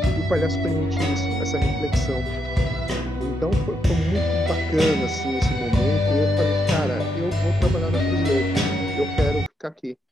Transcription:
0.03 0.63 F#1 loud
0.03 0.34 E3 medium
0.03 1.92 E3 medium
0.03 1.90 F#3 medium
0.03 1.92 C#4 medium
0.03 1.92 F#4 medium
0.03 1.92 A#4 medium
0.03 0.63 E5 loud
0.03 kick loud
0.03 closed hi-hat medium
0.35 0.97 E3 medium
0.35 1.58 C#4 soft
0.35 closed hi-hat soft
0.66 1.90 F#1 medium
0.66 1.60 C#4 medium
0.66 1.30 A#4 medium
0.66 closed hi-hat soft
0.97 1.92 E3 medium
0.97 1.61 C#5 soft
0.97 1.89 F#5 medium
0.97 cross-stick medium
0.97 closed hi-hat medium
1.30 1.99 A#3 medium
1.30 1.92 A#4 medium
1.30 closed hi-hat soft
1.61 2.00 C#4 medium
1.61 1.93 C#5 soft
1.61 kick medium
1.61 closed hi-hat medium
1.92 2.53 B1 loud
1.92 2.88 E3 medium
1.92 2.24 G3 medium
1.92 2.86 B3 medium
1.92 3.83 B3 medium
1.92 2.88 G4 medium
1.92 3.83 B4 medium
1.92 2.85 E5 medium
1.92 kick loud
1.92 closed hi-hat medium
2.25 2.88 G3 medium
2.25 2.87 G4 soft
2.25 closed hi-hat soft
2.56 2.87 B1 loud
2.56 2.95 E4 medium
2.56 2.88 B4 medium
2.56 kick medium
2.56 closed hi-hat soft
2.88 3.48 B1 medium
2.88 3.84 D#3 medium
2.88 3.91 F#3 medium
2.88 3.82 B3 medium
2.88 3.84 F#4 medium
2.88 cross-stick loud
2.88 closed hi-hat medium
3.20 4.41 B3 medium
3.20 3.82 F#4 medium
3.20 closed hi-hat soft
3.52 3.91 D#4 medium
3.52 3.84 B4 soft
3.52 kick medium
3.52 closed hi-hat medium
3.84 5.42 E2 loud
3.84 5.70 E3 medium
3.84 5.72 E3 medium
3.84 5.72 G3 medium
3.84 7.59 B4 medium
3.84 5.72 F#5 medium
3.84 kick loud
3.84 crash medium
4.15 5.39 B3 medium
4.15 4.45 D5 medium
4.15 ride soft
4.47 5.70 E4 medium
4.47 4.55 E5 medium
4.47 ride medium
4.78 5.70 G4 medium
4.78 5.70 F#5 loud
4.78 snare loud
4.78 ride medium
5.11 ride soft
5.42 5.72 D2 medium
5.42 kick medium
5.42 ride medium
5.73 7.27 G1 loud
5.73 7.60 D3 medium
5.73 7.58 G3 medium
5.73 7.61 B3 medium
5.73 7.61 G4 medium
5.73 6.65 D5 medium
5.73 kick loud
5.73 ride medium
6.05 6.67 D4 medium
6.05 ride soft
6.36 7.59 B4 medium
6.36 ride medium
6.67 7.59 D4 medium
6.67 snare loud
6.67 ride medium
7.00 7.29 D5 medium
7.00 ride soft
7.31 7.60 G1 loud
7.31 7.60 E5 medium
7.31 ride medium
7.61 9.46 E3 medium
7.61 9.46 F#3 medium
7.61 9.46 C#4 medium
7.61 9.46 F#4 medium
7.61 9.46 A#4 medium
7.61 kick loud
7.61 ride medium
7.94 9.15 C#4 medium
7.94 8.25 D#5 medium
7.94 ride soft
8.25 9.46 A#4 medium
8.25 8.34 E5 loud
8.25 ride medium
8.54 9.46 C#5 medium
8.54 9.46 F#5 loud
8.54 snare loud
8.54 ride medium
8.87 ride soft
9.18 9.46 F#1 loud
9.18 kick medium
9.18 ride medium

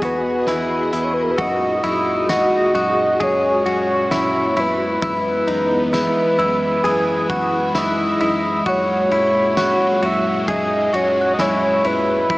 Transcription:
0.00 0.42 E2 medium
0.00 1.37 E3 medium
0.00 1.35 B3 medium
0.00 1.37 F#4 medium
0.00 0.47 F#4 medium
0.00 1.37 G#4 medium
0.00 1.37 D#5 medium
0.00 kick medium
0.00 closed hi-hat soft
0.05 1.06 B4 medium
0.47 0.88 E2 medium
0.47 0.92 E4 medium
0.47 1.80 G#5 medium
0.47 snare medium
0.47 closed hi-hat medium
0.93 1.33 E2 medium
0.93 1.38 E4 medium
0.93 closed hi-hat soft
1.04 1.15 C#5 medium
1.13 1.24 B4 medium
1.23 1.33 A#4 medium
1.31 1.40 B4 medium
1.38 1.79 F#2 medium
1.38 4.99 A#2 medium
1.38 4.99 G#3 medium
1.38 1.83 F#4 medium
1.38 4.99 F#4 medium
1.38 3.25 D#5 loud
1.38 2.79 C#6 medium
1.38 kick loud
1.38 ride medium
1.84 2.44 F#2 loud
1.84 2.29 E4 medium
1.84 ride soft
2.29 2.74 F#4 medium
2.29 snare loud
2.29 ride medium
2.29 tambourine medium
2.75 3.15 F#2 loud
2.75 3.20 F#4 medium
2.75 ride soft
3.20 3.60 F#2 medium
3.20 3.65 G#4 medium
3.20 4.61 C#5 loud
3.20 kick medium
3.20 ride medium
3.66 4.06 F#2 medium
3.66 4.11 F#4 medium
3.66 ride soft
4.11 4.51 F#2 loud
4.11 4.56 E4 medium
4.11 snare medium
4.11 ride medium
4.11 tambourine medium
4.57 4.97 F#2 medium
4.57 5.01 E4 medium
4.57 7.79 B4 loud
4.57 ride soft
5.02 5.42 F#2 loud
5.02 8.62 E3 medium
5.02 12.38 G#3 medium
5.02 6.82 B3 medium
5.02 5.48 E4 loud
5.02 kick loud
5.02 ride medium
5.47 6.08 F#2 medium
5.47 5.93 D#4 medium
5.47 ride soft
5.93 6.38 E4 medium
5.93 snare loud
5.93 ride medium
5.93 tambourine medium
6.39 6.79 F#2 medium
6.39 6.84 E4 medium
6.39 7.79 E6 medium
6.39 ride soft
6.84 7.24 F#2 medium
6.84 8.65 E4 medium
6.84 7.29 G#4 medium
6.84 ride medium
7.30 7.70 F#2 medium
7.30 7.75 F#4 medium
7.30 kick medium
7.30 ride soft
7.75 8.15 F#2 loud
7.75 8.19 E4 medium
7.75 8.70 D#5 loud
7.75 snare loud
7.75 ride medium
7.75 tambourine medium
8.21 8.61 F#2 medium
8.21 8.66 E4 medium
8.21 ride soft
8.66 9.06 F#2 loud
8.66 12.26 A#2 medium
8.66 12.26 F#3 medium
8.66 9.12 F#4 loud
8.66 10.04 C#5 loud
8.66 kick loud
8.66 ride medium
9.11 9.72 F#2 loud
9.11 9.57 E4 medium
9.11 ride soft
9.57 10.01 F#4 medium
9.57 snare loud
9.57 ride medium
9.57 tambourine medium
10.03 10.42 F#2 medium
10.03 10.48 F#4 medium
10.03 10.52 E5 loud
10.03 ride soft
10.48 10.88 F#2 medium
10.48 10.93 G#4 medium
10.48 10.97 D#5 loud
10.48 kick medium
10.48 ride medium
10.93 11.33 F#2 medium
10.93 11.39 F#4 medium
10.93 11.33 C#5 loud
10.93 12.33 C#6 medium
10.93 ride soft
11.21 12.38 F#6 medium
11.34 11.43 D#5 medium
11.39 11.79 F#2 loud
11.39 11.84 E4 medium
11.39 11.88 C#5 medium
11.39 12.38 G#5 medium
11.39 snare loud
11.39 ride medium
11.39 tambourine medium
11.84 12.25 F#2 medium
11.84 12.29 E4 medium
11.84 12.38 B4 loud
11.84 ride soft
12.30 12.38 F#2 loud
12.30 12.38 E3 medium
12.30 12.38 E4 medium
12.30 12.38 D#5 medium
12.30 kick loud
12.30 ride medium

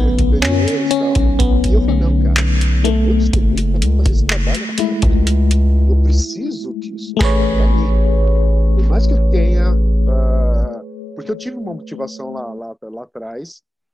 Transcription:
0.00 0.44 B1 loud
0.00 0.10 D3 medium
0.00 0.11 A3 medium
0.00 0.44 B3 loud
0.00 0.11 C#4 medium
0.19 kick medium
0.19 closed hi-hat medium
0.42 0.66 F#2 loud
0.42 0.89 C#4 loud
0.42 clap loud
0.42 closed hi-hat medium
0.68 closed hi-hat medium
0.91 1.41 C#4 loud
0.91 closed hi-hat medium
1.15 3.30 B1 loud
1.15 kick medium
1.15 closed hi-hat soft
1.39 2.89 B3 loud
1.39 kick loud
1.39 closed hi-hat medium
1.64 kick medium
1.64 closed hi-hat medium
1.88 2.33 D3 medium
1.88 2.33 A3 soft
1.88 2.33 C#4 medium
2.36 clap loud
2.36 closed hi-hat medium
2.61 closed hi-hat soft
2.84 4.26 A3 medium
2.84 closed hi-hat medium
3.33 3.83 F#1 loud
3.33 kick loud
3.33 closed hi-hat medium
3.58 closed hi-hat medium
3.82 4.05 C#2 loud
3.82 closed hi-hat medium
4.06 4.52 F#1 loud
4.06 kick medium
4.06 closed hi-hat soft
4.29 clap loud
4.29 closed hi-hat medium
4.55 closed hi-hat medium
4.78 6.20 G#3 medium
4.78 6.20 A3 medium
4.78 6.20 E4 medium
4.78 closed hi-hat medium
5.02 6.20 C#2 loud
5.02 kick medium
5.02 closed hi-hat soft
5.27 closed hi-hat medium
5.51 closed hi-hat medium
7.17 10.63 A1 loud
7.17 10.60 A3 medium
7.17 10.62 G#4 medium
7.17 kick loud
7.17 snare loud
7.22 10.65 B4 medium
7.22 10.67 C#5 loud

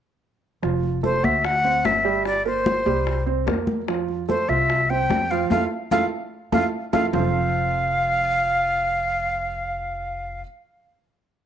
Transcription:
0.62 1.20 F1 medium
0.62 0.96 F3 medium
0.62 0.96 F4 medium
0.62 high bongo medium
0.62 high conga soft
0.83 high bongo soft
0.83 high conga soft
1.03 1.20 A3 medium
1.03 1.20 A4 medium
1.03 1.26 C5 medium
1.03 high bongo medium
1.03 high conga medium
1.23 1.81 D2 medium
1.23 1.57 F#4 medium
1.23 1.46 E5 medium
1.23 1.57 F#5 medium
1.23 high conga soft
1.44 1.87 F#5 loud
1.44 high bongo medium
1.44 high conga soft
1.64 1.98 C4 medium
1.64 1.98 C5 medium
1.64 high bongo soft
1.64 high conga soft
1.85 2.80 G1 medium
1.85 2.26 E5 medium
1.85 high bongo medium
1.85 low bongo medium
1.85 high conga medium
2.05 2.38 G3 medium
2.05 2.38 G4 medium
2.05 high bongo soft
2.25 2.45 D5 medium
2.25 high bongo medium
2.25 high conga soft
2.45 2.79 A#3 medium
2.45 2.79 A#4 medium
2.45 3.24 C5 medium
2.45 high bongo soft
2.45 high conga soft
2.66 high bongo medium
2.66 high conga loud
2.86 3.43 C2 medium
2.86 3.20 G3 medium
2.86 3.20 G4 medium
2.86 high bongo soft
3.06 high bongo medium
3.06 high conga soft
3.26 3.43 C4 medium
3.26 3.44 C5 medium
3.26 high bongo soft
3.26 high conga soft
3.46 4.43 F2 medium
3.46 3.80 A#3 medium
3.46 3.81 A#4 medium
3.46 high bongo medium
3.46 low bongo medium
3.46 high conga medium
3.67 high conga medium
3.88 4.21 F3 medium
3.88 4.22 F4 medium
3.88 high bongo medium
3.88 high conga soft
4.08 high bongo soft
4.08 high conga soft
4.29 4.45 A3 medium
4.29 4.45 A4 medium
4.29 4.50 C5 medium
4.29 high bongo soft
4.29 high conga medium
4.49 5.06 C2 medium
4.49 4.82 F4 medium
4.49 4.91 E5 medium
4.49 4.83 E5 medium
4.49 high conga soft
4.70 high bongo medium
4.70 high conga soft
4.90 5.24 C4 medium
4.90 5.24 C5 medium
4.90 5.32 G5 loud
4.90 high bongo soft
4.90 high conga soft
5.10 5.48 F2 medium
5.10 high bongo medium
5.10 low bongo medium
5.10 high conga medium
5.31 5.48 F3 medium
5.31 5.48 F4 medium
5.31 5.50 F5 medium
5.31 high bongo soft
5.50 5.66 F2 medium
5.50 5.65 E4 medium
5.50 5.65 F4 medium
5.50 5.65 A4 medium
5.50 5.64 F5 loud
5.50 low bongo medium
5.50 high conga medium
5.91 6.07 F2 medium
5.91 6.05 E4 medium
5.91 6.05 F4 medium
5.91 6.05 A4 medium
5.91 6.05 F5 loud
5.91 low bongo medium
5.91 high conga medium
6.52 6.68 F2 medium
6.52 6.66 E4 medium
6.52 6.66 F4 medium
6.52 6.66 A4 medium
6.52 6.66 F5 medium
6.52 low bongo medium
6.52 high conga medium
6.93 7.09 F2 medium
6.93 7.06 E4 medium
6.93 7.06 F4 medium
6.93 7.06 A4 medium
6.93 7.06 F5 medium
6.93 low bongo medium
6.93 high conga medium
7.13 10.41 F1 medium
7.13 10.40 F3 medium
7.13 10.41 C4 medium
7.13 10.41 F4 medium
7.13 10.41 A4 medium
7.13 10.41 C5 medium
7.13 10.41 F5 medium
7.13 low bongo medium
7.13 low conga medium

